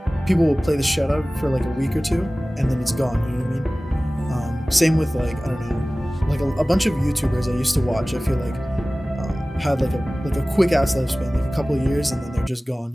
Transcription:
0.05 F1 C3 F3 A3 C4 F4 A4 C5 A5, kick, crash
0.22 G5
0.32 A3 C4 F4 A4 D5, closed hi-hat, floor tom
0.57 A3 C4 F4 G4 A4 F5, kick, snare, closed hi-hat
0.73 G5, closed hi-hat
0.83 F1 A3 C4 F4 A4, closed hi-hat, floor tom
1.08 F3 A3 C4 F4 A4 F5, kick, closed hi-hat
1.25 A5
1.35 C2 A3 C4 F4 C5, closed hi-hat
1.59 B1 A3 C4 F4 A4 C5 G5, kick, snare, closed hi-hat
1.86 G1 A3 C4 F4 A4 C5 F5, snare, closed hi-hat, floor tom
2.11 A1 A2 E3 A3 B3 C4 E4 A4 B4 C5 E5, kick, closed hi-hat
2.37 A3 B3 C4 E4 A4 B4 C5, closed hi-hat, floor tom
2.63 A3 B3 C4 E4 A4 B4 D5, kick, snare, closed hi-hat
2.88 A1 A3 B3 C4 E4 A4 B4 C5, closed hi-hat, floor tom
3.14 A1 A2 E3 A3 B3 C4 E4 A4 B4 C5, kick, closed hi-hat
3.40 A3 B3 C4 E4 A4 B4 C5, closed hi-hat
3.65 E2 A3 B3 C4 E4 A4 B4 C5 B5, kick, snare, closed hi-hat
3.90 D2 D3 C4 F4 C5 D5 G5, kick, snare, closed hi-hat, floor tom
4.17 D3 A3 C4 F4 C5 A5, closed hi-hat
4.32 G5
4.42 C4 F4 C5, closed hi-hat, floor tom
4.58 closed hi-hat
4.67 A3 C4 F4 C5 D5 F5, kick, snare, closed hi-hat
4.83 G5, closed hi-hat
4.93 D2 C4 F4 C5 D5, closed hi-hat, floor tom
5.19 D3 A3 C4 F4 C5 D5 A5, kick, closed hi-hat
5.33 A5
5.45 A1 C4 F4 C5 D5, closed hi-hat
5.70 D2 A3 C4 F4 C5 D5 G5, kick, snare, closed hi-hat
5.96 F1 C4 F4 C5 D5 A5, closed hi-hat, floor tom
6.22 G1 G2 G3 B3 D4 G4 B4 D5 B5, kick, closed hi-hat
6.47 B3 D4 G4 B4 D5, closed hi-hat, floor tom
6.72 G3 B3 D4 G4 B4 D5, kick, snare, closed hi-hat
6.88 closed hi-hat
6.98 G1 B3 D4 G4 B4 D5, closed hi-hat, floor tom
7.23 G1 G3 B3 D4 G4 B4 D5, kick, closed hi-hat
7.50 D4 G4 B4, closed hi-hat
7.75 G1 G3 D4 G4 B4 D5 B5, kick, snare
7.89 F5 D6, snare
8.01 B1 D4 G4 B4 F5 D6, snare
8.15 D5 B5, snare
8.26 C2 C3 E3 G3 C4 E4 G4 C5 E5, kick, crash
8.52 G3 C4 E4 G4 C5 D5 E5, hi-hat pedal, open hi-hat
8.67 C2
8.78 G3 C4 E4 G4 C5 E5, kick, snare, hi-hat pedal, open hi-hat
9.03 C2 G3 C4 E4 G4 C5 E5, floor tom, hi-hat pedal, open hi-hat
9.29 C3 E3 G3 C4 E4 G4 C5 E5 G5, kick, hi-hat pedal, open hi-hat
9.55 E2 G3 C4 E4 G4 C5 E5, floor tom, hi-hat pedal, open hi-hat
9.80 D2 G3 C4 E4 G4 C5 D5 G5, kick, snare, hi-hat pedal, open hi-hat
10.06 B1 G3 C4 E4 G4 C5 E5, snare, floor tom, hi-hat pedal, open hi-hat
10.31 C2 C3 E3 G3 C4 E4 G4 C5 E5, kick, hi-hat pedal, open hi-hat
10.57 G3 C4 E4 G4 C5 E5, hi-hat pedal, open hi-hat
10.72 C2
10.82 G3 C4 E4 G4 C5 E5, kick, snare, hi-hat pedal, open hi-hat
11.08 C2 G3 C4 E4 G4 C5 D5 E5, floor tom, hi-hat pedal, open hi-hat
11.34 C3 E3 G3 C4 E4 G4 C5 E5, kick, hi-hat pedal, open hi-hat
11.59 D2 G3 C4 E4 G4 C5 G5, hi-hat pedal, open hi-hat
11.85 G3 C4 E4 G4 C5 E5, kick, snare, hi-hat pedal, open hi-hat
12.11 G3 C4 E4 G4 C5 E5, snare, floor tom, hi-hat pedal, open hi-hat
12.36 C2 C3 E3 G3 C4 E4 G4 C5 E5, kick, hi-hat pedal, open hi-hat

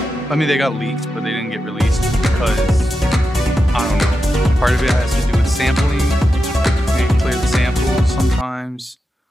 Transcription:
0.04 D3 F#3 B3 F#4
1.80 C#3 F#3 A#3 F#4 A#4 C#5, kick, closed hi-hat, crash, impact, shaker
1.91 F#1 F#4, closed hi-hat, shaker
2.02 F#4, open hi-hat, shaker
2.13 F#1 A#3 F#4, closed hi-hat, shaker
2.24 A#4 C#5, kick, clap, closed hi-hat, shaker
2.35 A#3 F#4, closed hi-hat, shaker
2.46 F#1 A#3 F#4, open hi-hat, shaker
2.57 F#1 A#4 C#5, closed hi-hat, shaker
2.68 D3 B3 F#4, kick, closed hi-hat, shaker
2.80 B1 B3 F#4, closed hi-hat, shaker
2.91 F#4, open hi-hat, shaker
3.02 B1 B3 A#4 C#5, closed hi-hat, shaker
3.13 B3 F#4, kick, clap, closed hi-hat, shaker
3.24 F#4, closed hi-hat, shaker
3.35 B1 F#4 B4 D5, open hi-hat, shaker
3.46 B1 B3 D4, closed hi-hat, shaker
3.57 G3 D4 G4, kick, closed hi-hat, shaker
3.68 G1 B3 B4 D5, closed hi-hat, shaker
3.79 B3 D4, open hi-hat, shaker
3.90 G1 D4, closed hi-hat, shaker
4.01 G4 B4, kick, clap, closed hi-hat, shaker
4.12 B3 D4, closed hi-hat, shaker
4.23 G1 D4, open hi-hat, shaker
4.34 G1 B3 F#4 A#4, closed hi-hat, shaker
4.45 C#3 F#3 A#3 F#4, kick, closed hi-hat, shaker
4.56 F#1 F#4, closed hi-hat, shaker
4.67 F#4, kick, open hi-hat, shaker
4.78 F#1 A#3 A#4 C#5, clap, closed hi-hat, shaker
4.89 kick, clap, closed hi-hat, shaker
5.00 A#3, closed hi-hat, shaker
5.11 F#1 A#3, open hi-hat, shaker
5.22 F#1, closed hi-hat, shaker
5.33 E3 G3 C#4 G4 C#5 E5, kick, closed hi-hat, shaker
5.44 C#2 C#4 G4, closed hi-hat, shaker
5.55 G4, open hi-hat, shaker
5.66 C#2 C4 G4, closed hi-hat, shaker
5.77 C#4 C#5 E5, kick, clap, closed hi-hat, shaker
5.88 G4, closed hi-hat, shaker
5.99 C#2 G4, open hi-hat, shaker
6.10 C#2 C#4 C#5 E5, closed hi-hat, shaker
6.21 G4, kick, closed hi-hat, shaker
6.32 C#2 C4 G4, closed hi-hat, shaker
6.43 C#4 G4, open hi-hat, shaker
6.54 C#2 C#5 E5, closed hi-hat, shaker
6.65 G4, kick, clap, closed hi-hat, shaker
6.76 C#4 G4, closed hi-hat, shaker
6.87 C#2 C#5 E5, open hi-hat, shaker
6.98 C#2 C4 F#4, closed hi-hat, shaker
7.09 D3 F#3 B3 F#4, kick, closed hi-hat, shaker
7.20 B1 C#5 E5, closed hi-hat, shaker
7.32 F#4, open hi-hat, shaker
7.43 B1 B3 F#4, closed hi-hat, shaker
7.54 B4 D5, kick, clap, closed hi-hat, shaker
7.65 B3 F#4, closed hi-hat, shaker
7.76 B1 B3 F#4, open hi-hat, shaker
7.87 B1 D5 F#5, closed hi-hat, shaker
7.98 F#4, kick, closed hi-hat, shaker
8.09 B1 B3 F#4, closed hi-hat, shaker
8.20 F#4, kick, open hi-hat, shaker
8.31 B1 B3 F#5 A#5, clap, closed hi-hat, shaker

